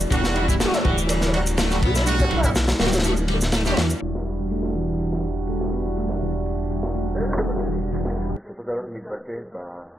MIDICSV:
0, 0, Header, 1, 6, 480
1, 0, Start_track
1, 0, Key_signature, 1, "minor"
1, 0, Tempo, 487805
1, 114, Time_signature, 4, 2, 24, 8
1, 8231, End_track
2, 0, Start_track
2, 0, Title_t, "Analog synth pad"
2, 0, Program_c, 0, 89
2, 0, Note_on_c, 0, 55, 82
2, 0, Note_on_c, 0, 62, 76
2, 0, Note_on_c, 0, 64, 75
2, 0, Note_on_c, 0, 66, 77
2, 0, Note_on_c, 0, 74, 93
2, 3911, Note_off_c, 0, 62, 0
2, 3911, Note_off_c, 0, 66, 0
2, 3913, Note_off_c, 0, 64, 0
2, 3914, Note_off_c, 0, 55, 0
2, 3940, Note_off_c, 0, 74, 0
2, 3954, Note_on_c, 0, 55, 72
2, 3954, Note_on_c, 0, 62, 77
2, 3954, Note_on_c, 0, 76, 90
2, 3956, Note_on_c, 0, 66, 74
2, 7780, Note_off_c, 0, 76, 0
2, 7797, Note_on_c, 0, 74, 92
2, 8231, Note_off_c, 0, 55, 0
2, 8231, Note_off_c, 0, 62, 0
2, 8231, Note_off_c, 0, 66, 0
2, 8231, Note_off_c, 0, 74, 0
2, 8231, End_track
3, 0, Start_track
3, 0, Title_t, "Horn section"
3, 0, Program_c, 1, 61
3, 113, Note_on_c, 1, 55, 99
3, 113, Note_on_c, 1, 62, 91
3, 113, Note_on_c, 1, 66, 110
3, 450, Note_off_c, 1, 55, 0
3, 450, Note_off_c, 1, 62, 0
3, 450, Note_off_c, 1, 66, 0
3, 479, Note_on_c, 1, 64, 103
3, 480, Note_on_c, 1, 55, 87
3, 480, Note_on_c, 1, 62, 82
3, 548, Note_off_c, 1, 55, 0
3, 548, Note_off_c, 1, 64, 0
3, 549, Note_off_c, 1, 62, 0
3, 829, Note_on_c, 1, 55, 76
3, 829, Note_on_c, 1, 62, 68
3, 830, Note_on_c, 1, 66, 82
3, 954, Note_off_c, 1, 55, 0
3, 954, Note_off_c, 1, 62, 0
3, 954, Note_off_c, 1, 66, 0
3, 1310, Note_on_c, 1, 55, 83
3, 1310, Note_on_c, 1, 62, 78
3, 1310, Note_on_c, 1, 66, 92
3, 1388, Note_off_c, 1, 55, 0
3, 1388, Note_off_c, 1, 62, 0
3, 1389, Note_off_c, 1, 66, 0
3, 1676, Note_on_c, 1, 66, 93
3, 1677, Note_on_c, 1, 55, 83
3, 1677, Note_on_c, 1, 62, 77
3, 1746, Note_off_c, 1, 66, 0
3, 1747, Note_off_c, 1, 55, 0
3, 1747, Note_off_c, 1, 62, 0
3, 2029, Note_on_c, 1, 62, 91
3, 2030, Note_on_c, 1, 55, 102
3, 2032, Note_on_c, 1, 66, 114
3, 2368, Note_off_c, 1, 55, 0
3, 2368, Note_off_c, 1, 62, 0
3, 2369, Note_off_c, 1, 66, 0
3, 2394, Note_on_c, 1, 62, 82
3, 2395, Note_on_c, 1, 55, 90
3, 2396, Note_on_c, 1, 64, 102
3, 2466, Note_off_c, 1, 55, 0
3, 2466, Note_off_c, 1, 62, 0
3, 2466, Note_off_c, 1, 64, 0
3, 2751, Note_on_c, 1, 55, 78
3, 2752, Note_on_c, 1, 62, 66
3, 2753, Note_on_c, 1, 66, 79
3, 2875, Note_off_c, 1, 55, 0
3, 2875, Note_off_c, 1, 62, 0
3, 2875, Note_off_c, 1, 66, 0
3, 3597, Note_on_c, 1, 55, 78
3, 3597, Note_on_c, 1, 62, 71
3, 3599, Note_on_c, 1, 67, 88
3, 3708, Note_off_c, 1, 55, 0
3, 3708, Note_off_c, 1, 62, 0
3, 3709, Note_off_c, 1, 67, 0
3, 3953, Note_on_c, 1, 62, 71
3, 3953, Note_on_c, 1, 66, 86
3, 3954, Note_on_c, 1, 55, 77
3, 7766, Note_off_c, 1, 62, 0
3, 7766, Note_off_c, 1, 66, 0
3, 7767, Note_off_c, 1, 55, 0
3, 7796, Note_on_c, 1, 66, 87
3, 7797, Note_on_c, 1, 55, 81
3, 7797, Note_on_c, 1, 62, 70
3, 8231, Note_off_c, 1, 55, 0
3, 8231, Note_off_c, 1, 62, 0
3, 8231, Note_off_c, 1, 66, 0
3, 8231, End_track
4, 0, Start_track
4, 0, Title_t, "Overdriven electric guitar"
4, 0, Program_c, 2, 29
4, 114, Note_on_c, 2, 52, 84
4, 193, Note_off_c, 2, 52, 0
4, 357, Note_on_c, 2, 64, 74
4, 470, Note_off_c, 2, 64, 0
4, 482, Note_on_c, 2, 55, 76
4, 524, Note_off_c, 2, 55, 0
4, 599, Note_on_c, 2, 57, 84
4, 825, Note_off_c, 2, 57, 0
4, 838, Note_on_c, 2, 52, 95
4, 1305, Note_off_c, 2, 52, 0
4, 1559, Note_on_c, 2, 57, 78
4, 1785, Note_off_c, 2, 57, 0
4, 1799, Note_on_c, 2, 59, 101
4, 1911, Note_off_c, 2, 59, 0
4, 1927, Note_on_c, 2, 64, 76
4, 2026, Note_off_c, 2, 64, 0
4, 2041, Note_on_c, 2, 57, 101
4, 2116, Note_off_c, 2, 57, 0
4, 2279, Note_on_c, 2, 52, 78
4, 2355, Note_off_c, 2, 52, 0
4, 2759, Note_on_c, 2, 55, 97
4, 2835, Note_off_c, 2, 55, 0
4, 2998, Note_on_c, 2, 57, 98
4, 3075, Note_off_c, 2, 57, 0
4, 3237, Note_on_c, 2, 55, 78
4, 3314, Note_off_c, 2, 55, 0
4, 3478, Note_on_c, 2, 57, 79
4, 3555, Note_off_c, 2, 57, 0
4, 3605, Note_on_c, 2, 55, 77
4, 3705, Note_off_c, 2, 55, 0
4, 3714, Note_on_c, 2, 52, 77
4, 3793, Note_off_c, 2, 52, 0
4, 3955, Note_on_c, 2, 52, 74
4, 4033, Note_off_c, 2, 52, 0
4, 4196, Note_on_c, 2, 64, 69
4, 4309, Note_off_c, 2, 64, 0
4, 4323, Note_on_c, 2, 55, 66
4, 4364, Note_off_c, 2, 55, 0
4, 4437, Note_on_c, 2, 57, 74
4, 4664, Note_off_c, 2, 57, 0
4, 4676, Note_on_c, 2, 52, 88
4, 5144, Note_off_c, 2, 52, 0
4, 5396, Note_on_c, 2, 57, 70
4, 5624, Note_off_c, 2, 57, 0
4, 5635, Note_on_c, 2, 59, 91
4, 5748, Note_off_c, 2, 59, 0
4, 5762, Note_on_c, 2, 64, 69
4, 5863, Note_off_c, 2, 64, 0
4, 5875, Note_on_c, 2, 57, 90
4, 5953, Note_off_c, 2, 57, 0
4, 6116, Note_on_c, 2, 52, 68
4, 6194, Note_off_c, 2, 52, 0
4, 6594, Note_on_c, 2, 55, 84
4, 6673, Note_off_c, 2, 55, 0
4, 6835, Note_on_c, 2, 57, 88
4, 6913, Note_off_c, 2, 57, 0
4, 7073, Note_on_c, 2, 55, 69
4, 7152, Note_off_c, 2, 55, 0
4, 7316, Note_on_c, 2, 57, 72
4, 7394, Note_off_c, 2, 57, 0
4, 7443, Note_on_c, 2, 55, 68
4, 7544, Note_off_c, 2, 55, 0
4, 7556, Note_on_c, 2, 52, 68
4, 7634, Note_off_c, 2, 52, 0
4, 7800, Note_on_c, 2, 52, 75
4, 7876, Note_off_c, 2, 52, 0
4, 8037, Note_on_c, 2, 64, 69
4, 8150, Note_off_c, 2, 64, 0
4, 8165, Note_on_c, 2, 55, 69
4, 8205, Note_off_c, 2, 55, 0
4, 8231, End_track
5, 0, Start_track
5, 0, Title_t, "Detuned saw bass"
5, 0, Program_c, 3, 39
5, 102, Note_on_c, 3, 28, 96
5, 644, Note_off_c, 3, 28, 0
5, 834, Note_on_c, 3, 26, 108
5, 1790, Note_on_c, 3, 35, 102
5, 1804, Note_off_c, 3, 26, 0
5, 2688, Note_off_c, 3, 35, 0
5, 2749, Note_on_c, 3, 26, 107
5, 3598, Note_on_c, 3, 28, 94
5, 3613, Note_off_c, 3, 26, 0
5, 3673, Note_off_c, 3, 28, 0
5, 3714, Note_on_c, 3, 40, 91
5, 3875, Note_off_c, 3, 40, 0
5, 3954, Note_on_c, 3, 28, 82
5, 8231, Note_off_c, 3, 28, 0
5, 8231, End_track
6, 0, Start_track
6, 0, Title_t, "Drums"
6, 1, Note_on_c, 9, 82, 60
6, 100, Note_off_c, 9, 82, 0
6, 104, Note_on_c, 9, 36, 107
6, 114, Note_on_c, 9, 82, 51
6, 116, Note_on_c, 9, 51, 96
6, 203, Note_off_c, 9, 36, 0
6, 213, Note_off_c, 9, 82, 0
6, 215, Note_off_c, 9, 51, 0
6, 235, Note_on_c, 9, 38, 52
6, 241, Note_on_c, 9, 82, 30
6, 334, Note_off_c, 9, 38, 0
6, 340, Note_off_c, 9, 82, 0
6, 350, Note_on_c, 9, 51, 69
6, 448, Note_off_c, 9, 51, 0
6, 476, Note_on_c, 9, 36, 89
6, 483, Note_on_c, 9, 82, 60
6, 575, Note_off_c, 9, 36, 0
6, 582, Note_off_c, 9, 82, 0
6, 592, Note_on_c, 9, 38, 116
6, 595, Note_on_c, 9, 82, 51
6, 597, Note_on_c, 9, 51, 86
6, 691, Note_off_c, 9, 38, 0
6, 694, Note_off_c, 9, 82, 0
6, 695, Note_off_c, 9, 51, 0
6, 714, Note_on_c, 9, 38, 40
6, 725, Note_on_c, 9, 82, 31
6, 813, Note_off_c, 9, 38, 0
6, 823, Note_off_c, 9, 82, 0
6, 834, Note_on_c, 9, 36, 94
6, 834, Note_on_c, 9, 51, 62
6, 932, Note_off_c, 9, 36, 0
6, 933, Note_off_c, 9, 51, 0
6, 965, Note_on_c, 9, 82, 60
6, 1063, Note_off_c, 9, 82, 0
6, 1071, Note_on_c, 9, 51, 88
6, 1077, Note_on_c, 9, 82, 50
6, 1170, Note_off_c, 9, 51, 0
6, 1175, Note_off_c, 9, 82, 0
6, 1191, Note_on_c, 9, 38, 39
6, 1201, Note_on_c, 9, 82, 30
6, 1289, Note_off_c, 9, 38, 0
6, 1300, Note_off_c, 9, 82, 0
6, 1316, Note_on_c, 9, 51, 70
6, 1414, Note_off_c, 9, 51, 0
6, 1442, Note_on_c, 9, 82, 63
6, 1445, Note_on_c, 9, 51, 45
6, 1540, Note_off_c, 9, 82, 0
6, 1544, Note_off_c, 9, 51, 0
6, 1552, Note_on_c, 9, 51, 81
6, 1554, Note_on_c, 9, 38, 120
6, 1555, Note_on_c, 9, 82, 51
6, 1650, Note_off_c, 9, 51, 0
6, 1652, Note_off_c, 9, 38, 0
6, 1653, Note_off_c, 9, 82, 0
6, 1677, Note_on_c, 9, 38, 40
6, 1683, Note_on_c, 9, 82, 32
6, 1775, Note_off_c, 9, 38, 0
6, 1781, Note_off_c, 9, 82, 0
6, 1791, Note_on_c, 9, 36, 92
6, 1795, Note_on_c, 9, 51, 75
6, 1889, Note_off_c, 9, 36, 0
6, 1894, Note_off_c, 9, 51, 0
6, 1920, Note_on_c, 9, 82, 61
6, 1929, Note_on_c, 9, 38, 42
6, 2019, Note_off_c, 9, 82, 0
6, 2027, Note_off_c, 9, 38, 0
6, 2031, Note_on_c, 9, 82, 53
6, 2040, Note_on_c, 9, 51, 62
6, 2129, Note_off_c, 9, 82, 0
6, 2138, Note_off_c, 9, 51, 0
6, 2159, Note_on_c, 9, 82, 33
6, 2163, Note_on_c, 9, 36, 90
6, 2257, Note_off_c, 9, 82, 0
6, 2261, Note_off_c, 9, 36, 0
6, 2270, Note_on_c, 9, 51, 62
6, 2368, Note_off_c, 9, 51, 0
6, 2399, Note_on_c, 9, 36, 89
6, 2399, Note_on_c, 9, 82, 64
6, 2497, Note_off_c, 9, 36, 0
6, 2497, Note_off_c, 9, 82, 0
6, 2511, Note_on_c, 9, 82, 54
6, 2516, Note_on_c, 9, 38, 106
6, 2519, Note_on_c, 9, 51, 71
6, 2610, Note_off_c, 9, 82, 0
6, 2614, Note_off_c, 9, 38, 0
6, 2618, Note_off_c, 9, 51, 0
6, 2635, Note_on_c, 9, 38, 106
6, 2637, Note_on_c, 9, 82, 32
6, 2642, Note_on_c, 9, 51, 81
6, 2733, Note_off_c, 9, 38, 0
6, 2735, Note_off_c, 9, 82, 0
6, 2741, Note_off_c, 9, 51, 0
6, 2751, Note_on_c, 9, 38, 92
6, 2753, Note_on_c, 9, 51, 63
6, 2818, Note_off_c, 9, 38, 0
6, 2818, Note_off_c, 9, 51, 0
6, 2818, Note_on_c, 9, 38, 83
6, 2818, Note_on_c, 9, 51, 69
6, 2877, Note_off_c, 9, 38, 0
6, 2877, Note_on_c, 9, 38, 79
6, 2879, Note_on_c, 9, 82, 66
6, 2882, Note_off_c, 9, 51, 0
6, 2882, Note_on_c, 9, 51, 67
6, 2931, Note_off_c, 9, 51, 0
6, 2931, Note_on_c, 9, 51, 66
6, 2936, Note_off_c, 9, 38, 0
6, 2936, Note_on_c, 9, 38, 96
6, 2978, Note_off_c, 9, 82, 0
6, 2991, Note_on_c, 9, 82, 54
6, 3029, Note_off_c, 9, 51, 0
6, 3035, Note_off_c, 9, 38, 0
6, 3089, Note_off_c, 9, 82, 0
6, 3116, Note_on_c, 9, 82, 32
6, 3214, Note_off_c, 9, 82, 0
6, 3228, Note_on_c, 9, 51, 71
6, 3327, Note_off_c, 9, 51, 0
6, 3356, Note_on_c, 9, 82, 66
6, 3369, Note_on_c, 9, 38, 40
6, 3455, Note_off_c, 9, 82, 0
6, 3464, Note_on_c, 9, 51, 89
6, 3468, Note_off_c, 9, 38, 0
6, 3469, Note_on_c, 9, 38, 106
6, 3470, Note_on_c, 9, 82, 52
6, 3562, Note_off_c, 9, 51, 0
6, 3567, Note_off_c, 9, 38, 0
6, 3568, Note_off_c, 9, 82, 0
6, 3597, Note_on_c, 9, 82, 32
6, 3600, Note_on_c, 9, 38, 49
6, 3695, Note_off_c, 9, 82, 0
6, 3698, Note_off_c, 9, 38, 0
6, 3709, Note_on_c, 9, 51, 75
6, 3713, Note_on_c, 9, 38, 105
6, 3807, Note_off_c, 9, 51, 0
6, 3812, Note_off_c, 9, 38, 0
6, 3839, Note_on_c, 9, 82, 64
6, 3937, Note_off_c, 9, 82, 0
6, 3954, Note_on_c, 9, 51, 72
6, 4053, Note_off_c, 9, 51, 0
6, 4084, Note_on_c, 9, 38, 46
6, 4182, Note_off_c, 9, 38, 0
6, 4188, Note_on_c, 9, 51, 63
6, 4287, Note_off_c, 9, 51, 0
6, 4432, Note_on_c, 9, 51, 82
6, 4530, Note_off_c, 9, 51, 0
6, 4552, Note_on_c, 9, 38, 38
6, 4650, Note_off_c, 9, 38, 0
6, 4674, Note_on_c, 9, 51, 61
6, 4772, Note_off_c, 9, 51, 0
6, 4916, Note_on_c, 9, 51, 73
6, 5015, Note_off_c, 9, 51, 0
6, 5043, Note_on_c, 9, 38, 36
6, 5141, Note_off_c, 9, 38, 0
6, 5153, Note_on_c, 9, 51, 67
6, 5251, Note_off_c, 9, 51, 0
6, 5276, Note_on_c, 9, 51, 38
6, 5374, Note_off_c, 9, 51, 0
6, 5387, Note_on_c, 9, 51, 73
6, 5486, Note_off_c, 9, 51, 0
6, 5520, Note_on_c, 9, 38, 39
6, 5619, Note_off_c, 9, 38, 0
6, 5630, Note_on_c, 9, 51, 53
6, 5728, Note_off_c, 9, 51, 0
6, 5759, Note_on_c, 9, 51, 38
6, 5857, Note_off_c, 9, 51, 0
6, 5872, Note_on_c, 9, 51, 75
6, 5970, Note_off_c, 9, 51, 0
6, 5994, Note_on_c, 9, 38, 40
6, 6093, Note_off_c, 9, 38, 0
6, 6104, Note_on_c, 9, 51, 60
6, 6202, Note_off_c, 9, 51, 0
6, 6355, Note_on_c, 9, 51, 75
6, 6453, Note_off_c, 9, 51, 0
6, 6478, Note_on_c, 9, 51, 40
6, 6577, Note_off_c, 9, 51, 0
6, 6593, Note_on_c, 9, 51, 56
6, 6691, Note_off_c, 9, 51, 0
6, 6720, Note_on_c, 9, 38, 53
6, 6818, Note_off_c, 9, 38, 0
6, 6831, Note_on_c, 9, 51, 82
6, 6930, Note_off_c, 9, 51, 0
6, 7081, Note_on_c, 9, 51, 65
6, 7179, Note_off_c, 9, 51, 0
6, 7203, Note_on_c, 9, 38, 32
6, 7302, Note_off_c, 9, 38, 0
6, 7316, Note_on_c, 9, 51, 80
6, 7414, Note_off_c, 9, 51, 0
6, 7441, Note_on_c, 9, 38, 48
6, 7539, Note_off_c, 9, 38, 0
6, 7554, Note_on_c, 9, 51, 65
6, 7652, Note_off_c, 9, 51, 0
6, 7797, Note_on_c, 9, 51, 77
6, 7895, Note_off_c, 9, 51, 0
6, 7922, Note_on_c, 9, 38, 50
6, 8020, Note_off_c, 9, 38, 0
6, 8040, Note_on_c, 9, 51, 57
6, 8139, Note_off_c, 9, 51, 0
6, 8231, End_track
0, 0, End_of_file